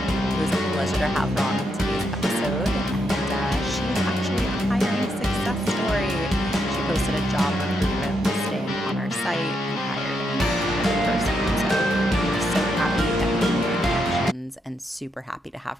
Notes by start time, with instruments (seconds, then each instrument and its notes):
0.08 fingered electric bass C2, distorted electric guitar C3 G3 C4, kick, ride
0.31 ride
0.51 fingered electric bass F#2, distorted electric guitar F#3 C#4 F#4, snare, ride
0.73 ride
0.94 fingered electric bass C2, distorted electric guitar C3 G3 C4, kick, ride
1.15 fingered electric bass C2, distorted electric guitar C3 G3, ride
1.37 fingered electric bass G#2, distorted electric guitar G#3 D#4 G#4, snare, ride
1.58 muted distorted electric guitar stroke, muted fingered electric bass stroke, ride
1.80 fingered electric bass G2, distorted electric guitar G3 D4 G4, kick, ride
2.00 fingered electric bass C2, distorted electric guitar C3 G3, ride
2.13 snare
2.22 fingered electric bass A#2, distorted electric guitar A#3 F4 A#4, snare, ride
2.44 fingered electric bass C2, distorted electric guitar C3 G3, ride
2.66 fingered electric bass C2, distorted electric guitar C3 G3 C4, kick, ride
2.86 fingered electric bass C2, distorted electric guitar C3 G3, ride
3.08 fingered electric bass C#2, distorted electric guitar C#3 G#3 C#4, snare, ride
3.30 ride
3.52 fingered electric bass C2, distorted electric guitar C3 G3 C4, kick, ride
3.74 ride
3.95 fingered electric bass F#2, distorted electric guitar F#3 C#4 F#4, snare, ride
4.16 ride
4.38 fingered electric bass C2, distorted electric guitar C3 G3 C4, kick, ride
4.60 fingered electric bass C2, distorted electric guitar C3 G3, ride
4.80 fingered electric bass G#2, distorted electric guitar G#3 D#4 G#4, snare, ride
5.03 muted fingered electric bass stroke, muted distorted electric guitar stroke, ride
5.24 fingered electric bass G2, distorted electric guitar G3 D4 G4, kick, ride
5.45 fingered electric bass C2, distorted electric guitar C3 G3, ride
5.57 snare
5.67 fingered electric bass A#2, distorted electric guitar A#3 F4 A#4, snare, ride
5.88 fingered electric bass C#2, distorted electric guitar C#3 G#3 C#4, kick, ride
6.10 ride
6.31 fingered electric bass C2, distorted electric guitar C3 G3 C4, kick, ride
6.53 fingered electric bass C#2, distorted electric guitar C#3 G#3 C#4, snare, ride
6.74 ride
6.95 fingered electric bass C2, distorted electric guitar C3 G3 C4, kick, ride
7.17 ride
7.38 fingered electric bass F#2, distorted electric guitar F#3 C#4 F#4, snare, ride
7.60 ride
7.82 fingered electric bass C2, distorted electric guitar C3 G3 C4, kick, ride
8.03 fingered electric bass C2, distorted electric guitar C3 G3, ride
8.24 fingered electric bass G#2, distorted electric guitar G#3 D#4 G#4, snare, ride
8.46 muted fingered electric bass stroke, muted distorted electric guitar stroke, ride
8.68 distorted electric guitar G3 D4 G4
8.90 distorted electric guitar C3 G3
9.11 distorted electric guitar A#3 F4 A#4
9.33 distorted electric guitar C#3 G#3 C#4
9.76 distorted electric guitar C3 G3 C4
9.97 distorted electric guitar C#3 G#3 C#4
10.40 fingered electric bass A#1, distorted electric guitar A#2 F3 A#3, overdriven electric guitar D3 D4, tonewheel organ A#3 F4 C5, lead electric guitar D4 D5, kick, crash
10.62 fingered electric bass A#1, crash
10.83 fingered electric bass A#1, lead electric guitar F4 F5, snare, crash
11.04 fingered electric bass B1, distorted electric guitar A#2 F3 A#3, crash
11.16 snare
11.26 fingered electric bass C2, distorted electric guitar C3 G3 C4, tonewheel organ C4 G4 D#5, lead electric guitar D#4 D#5, overdriven electric guitar D#4, kick, crash
11.47 fingered electric bass A#2, kick, crash
11.59 lead electric guitar D#4 D#5
11.69 fingered electric bass D#2, lead electric guitar C4 C5, snare, crash
11.90 fingered electric bass C2, distorted electric guitar C3 G3 C4, crash
12.11 fingered electric bass A#1, distorted electric guitar A#2 F3 A#3, tonewheel organ A#3 F4 C5, lead electric guitar D4 D5, overdriven electric guitar D4, kick, crash
12.33 fingered electric bass A#1, lead electric guitar D4 D5, crash
12.55 fingered electric bass A#1, snare, crash
12.76 fingered electric bass A#1, distorted electric guitar A#2 F3 A#3, lead electric guitar C4 C5, crash
12.89 snare
12.98 fingered electric bass A#1, lead electric guitar A#3 A#4, kick, crash
13.19 fingered electric bass A#1, kick, crash
13.41 fingered electric bass A#1, lead electric guitar A#3 A#4, snare, crash
13.61 fingered electric bass D#2, overdriven electric guitar A#2 F3 A#3 D4, crash
13.84 fingered electric bass F1, distorted electric guitar F2 C3 F3, overdriven electric guitar A3 C4, lead electric guitar F4 F5, tonewheel organ G5, kick, crash
14.05 fingered electric bass F1, snare, crash
14.26 fingered electric bass F1, lead electric guitar F4 F5, snare, crash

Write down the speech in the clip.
It was a pleasure to have her on today's episode. And uh, she is actually a hiring success story. She posted a job recruitment listing on our site and hired an incredible person. So we are so happy that we can make the connections and super happy to have